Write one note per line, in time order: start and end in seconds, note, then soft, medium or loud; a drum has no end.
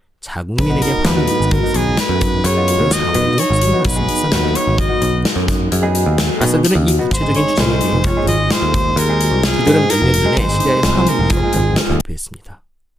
0.58 0.80 B1 medium
0.58 0.83 B4 medium
0.58 kick medium
0.58 closed hi-hat medium
0.69 0.98 F#3 medium
0.69 0.98 B3 medium
0.69 0.98 D#4 medium
0.69 0.98 F#4 medium
0.82 0.97 D#4 medium
0.82 1.07 A#4 medium
0.82 closed hi-hat medium
1.04 1.27 D#2 medium
1.04 1.14 F#3 medium
1.04 1.14 B3 medium
1.04 1.14 D#4 medium
1.04 1.14 F#4 medium
1.04 1.53 B4 medium
1.04 snare medium
1.04 closed hi-hat medium
1.16 1.53 F#3 medium
1.16 1.53 B3 medium
1.16 1.54 D#4 medium
1.16 1.54 F#4 medium
1.27 1.43 D#4 medium
1.27 closed hi-hat medium
1.40 1.62 G#1 medium
1.51 1.81 F#4 medium
1.51 1.78 A#4 medium
1.51 kick medium
1.51 closed hi-hat medium
1.63 2.37 F#3 medium
1.63 2.37 B3 medium
1.63 2.37 D#4 medium
1.63 2.37 F#4 medium
1.74 1.96 B1 medium
1.74 1.99 G#4 medium
1.74 closed hi-hat medium
1.97 2.14 F#4 medium
1.97 2.48 B4 medium
1.97 snare medium
1.97 closed hi-hat medium
2.09 2.42 F#2 medium
2.21 2.37 D#4 medium
2.21 kick medium
2.21 closed hi-hat medium
2.44 2.77 F#2 medium
2.44 2.60 G#4 medium
2.44 2.94 C#5 medium
2.44 closed hi-hat medium
2.56 3.30 F#3 medium
2.56 3.31 B3 medium
2.56 3.30 D#4 medium
2.56 3.30 F4 medium
2.68 2.83 F#4 medium
2.68 closed hi-hat medium
2.80 3.02 D#2 medium
2.91 3.07 F#4 medium
2.91 3.40 D#5 medium
2.91 snare medium
2.91 closed hi-hat medium
3.14 3.37 B2 medium
3.14 3.30 D#4 medium
3.14 closed hi-hat medium
3.38 3.53 D#4 medium
3.38 3.85 C#5 medium
3.38 closed hi-hat medium
3.50 3.72 G#1 medium
3.61 3.76 F#4 medium
3.61 closed hi-hat medium
3.73 3.92 F#3 medium
3.73 3.92 B3 medium
3.73 3.92 D#4 medium
3.73 3.92 F#4 medium
3.85 4.06 B1 medium
3.85 4.58 B4 medium
3.85 kick medium
3.85 closed hi-hat medium
3.96 4.24 F#3 medium
3.96 4.24 B3 medium
3.96 4.24 D#4 medium
3.96 4.24 G#4 medium
4.08 4.23 D#4 medium
4.08 closed hi-hat medium
4.31 4.54 D#2 medium
4.31 4.41 F#3 medium
4.31 4.41 B3 soft
4.31 4.41 D#4 medium
4.31 4.41 F#4 medium
4.31 4.47 F#4 medium
4.31 snare medium
4.31 closed hi-hat medium
4.43 4.80 F#3 medium
4.43 4.80 B3 medium
4.43 4.80 D#4 medium
4.43 4.80 F#4 medium
4.55 4.70 D#4 medium
4.55 4.78 C#5 medium
4.55 closed hi-hat medium
4.67 4.88 G#1 medium
4.78 5.09 F#4 medium
4.78 5.22 D#5 medium
4.78 kick medium
4.78 closed hi-hat medium
4.89 5.63 F#3 medium
4.89 5.63 B3 medium
4.89 5.63 D#4 medium
4.89 5.63 F#4 medium
5.02 5.23 B1 medium
5.02 closed hi-hat medium
5.25 5.40 F#4 medium
5.25 snare medium
5.25 closed hi-hat medium
5.36 5.69 F#2 medium
5.48 5.64 D#4 medium
5.48 kick medium
5.48 snare soft
5.48 closed hi-hat soft
5.72 6.04 F#2 medium
5.72 5.86 G#4 medium
5.72 closed hi-hat medium
5.82 6.56 F#3 medium
5.82 6.56 B3 medium
5.82 6.57 D#4 medium
5.82 6.57 G#4 medium
5.95 6.10 F#4 medium
5.95 closed hi-hat medium
6.06 6.28 D#2 medium
6.18 6.33 F#4 medium
6.18 snare loud
6.18 closed hi-hat medium
6.41 6.63 B2 medium
6.41 6.56 D#4 medium
6.41 closed hi-hat medium
6.65 6.80 D#4 medium
6.65 closed hi-hat medium
6.75 6.97 D#2 medium
6.87 7.03 F#4 medium
6.87 closed hi-hat soft
6.98 7.11 F#3 medium
6.98 7.11 B3 medium
6.98 7.11 D#4 medium
6.98 7.11 F#4 medium
7.11 7.33 G#1 medium
7.11 7.34 C5 medium
7.11 kick loud
7.11 closed hi-hat medium
7.22 7.50 G#3 medium
7.22 7.50 C4 medium
7.22 7.50 D#4 medium
7.22 7.50 G#4 medium
7.35 7.50 D#4 medium
7.35 7.61 C#5 medium
7.35 closed hi-hat soft
7.58 7.79 C2 medium
7.58 7.67 G#3 medium
7.58 7.67 C4 medium
7.58 7.67 D#4 medium
7.58 7.73 F4 medium
7.58 7.67 G#4 medium
7.58 8.08 C5 medium
7.58 snare medium
7.58 closed hi-hat medium
7.69 8.06 G#3 medium
7.69 8.06 C4 medium
7.69 8.07 D#4 medium
7.69 8.07 G#4 medium
7.81 7.96 D#4 medium
7.81 closed hi-hat medium
7.92 8.14 F1 medium
8.04 8.35 F4 medium
8.04 8.27 C#5 medium
8.04 kick medium
8.04 closed hi-hat medium
8.16 8.90 G#3 medium
8.16 8.90 C4 medium
8.16 8.90 D#4 medium
8.16 8.90 G#4 medium
8.27 8.49 G#1 medium
8.27 8.53 D#5 medium
8.27 closed hi-hat medium
8.50 8.66 F4 medium
8.50 9.00 C5 medium
8.50 snare loud
8.50 closed hi-hat medium
8.62 8.95 D#2 medium
8.74 8.89 D#4 medium
8.74 kick medium
8.74 closed hi-hat soft
8.96 9.29 D#2 medium
8.96 9.13 G#4 medium
8.96 9.44 A#4 medium
8.96 closed hi-hat medium
9.09 9.83 G#3 medium
9.09 9.83 C4 medium
9.09 9.83 D#4 medium
9.09 9.83 G#4 medium
9.21 9.36 F#4 medium
9.21 closed hi-hat medium
9.31 9.54 C2 medium
9.43 9.59 F4 medium
9.43 9.92 G#4 medium
9.43 snare loud
9.43 closed hi-hat medium
9.67 9.89 G#2 medium
9.67 9.82 D#4 medium
9.67 closed hi-hat medium
9.90 10.06 D#4 medium
9.90 10.40 A#4 medium
9.90 closed hi-hat medium
10.02 10.24 F1 medium
10.14 10.29 F#4 medium
10.14 closed hi-hat medium
10.25 10.44 G#3 medium
10.25 10.44 C4 medium
10.25 10.44 D#4 medium
10.25 10.44 G#4 medium
10.37 10.59 G#1 medium
10.37 11.10 C5 medium
10.37 kick medium
10.37 closed hi-hat medium
10.49 10.77 G#3 medium
10.49 10.77 C4 medium
10.49 10.77 D#4 medium
10.49 10.77 G#4 medium
10.60 10.75 D#4 medium
10.60 closed hi-hat medium
10.83 11.05 C2 medium
10.83 10.93 G#3 medium
10.83 10.93 C4 medium
10.83 10.93 D#4 soft
10.83 10.99 F4 medium
10.83 10.94 G#4 medium
10.83 snare medium
10.83 closed hi-hat medium
10.94 11.32 G#3 medium
10.94 11.32 C4 medium
10.94 11.32 D#4 medium
10.94 11.32 G#4 medium
11.07 11.22 D#4 medium
11.07 11.33 A#4 medium
11.07 closed hi-hat medium
11.19 11.41 F1 medium
11.30 11.61 F4 medium
11.30 11.78 G#4 medium
11.30 kick medium
11.30 closed hi-hat medium
11.42 12.01 G#3 medium
11.42 12.01 C4 medium
11.42 12.01 D#4 medium
11.42 12.01 G#4 medium
11.53 11.76 G#1 medium
11.53 closed hi-hat soft
11.76 11.92 F4 medium
11.76 snare medium
11.76 closed hi-hat medium
11.90 12.01 D#2 medium